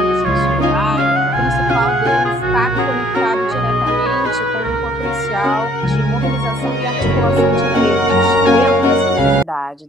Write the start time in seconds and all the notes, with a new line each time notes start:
Already playing: C3 F#3 G#3 D#4 F#4 G#4 D#5
0.09 F#4
0.25 C#2 C#3 F4 C#5
0.43 G#3
0.60 C#4 D#4 F4 D#5 G#5
0.80 F4
0.98 C#4 F4 G#4 F5 G#5
1.16 F4 F#5
1.33 B1 B2 F4 G#5
1.51 B3
1.69 C#4 F4 G#4 F5 G#5
1.87 F4 F#5
2.05 C#4 F4 C#5 G#5
2.24 F4 G#4
2.41 A#1 A#2 F#4
2.58 A#3
2.76 C#4 F#4 G#4 A#4 A#5
2.97 F#4
3.14 C#4 F#4 A#4 C#5 A#5
3.33 F#4 C#5
3.50 B1 B2 G#4 D#5
3.68 B3
3.86 D#4 G#4 B4 G#5
4.06 G#4 C#5
4.25 D#4 G#4 B4 G#5
4.46 G#4
4.63 C#2 C#3 A#4
4.83 A#3
5.02 C#4 F#4 F5
5.24 F#4
5.44 C#4 F#4 A#4 F#5
5.64 F#4
5.82 C#2 C#3 G#5
6.02 G#3
6.21 C#4 F4 C#6
6.42 F4
6.61 C#4 F4 G#4 B4 D#5
6.82 F4 B5
7.00 F#1 F#2 F#3 F#4 A#4 C#5, tam-tam
7.18 A#3
7.36 A#3 C#4 F#4 A#4
7.55 F#4 F5 G#5
7.74 A#3 C#4 D#4 F#4 A#4 C#5 F#5
7.93 F#4
8.10 F#1 F#2 C#4 F#5 A#5
8.28 A#3
8.45 A#3 C#4 F#4 A#4 F5 G#5
8.65 F#4 C#5 F5
8.83 A#3 C#4 D#4 F#4 A#4 F#5
9.00 F#4
9.16 C#2 C#3 G#3 C#4 G#4 B4 C#5 F5
9.33 G#3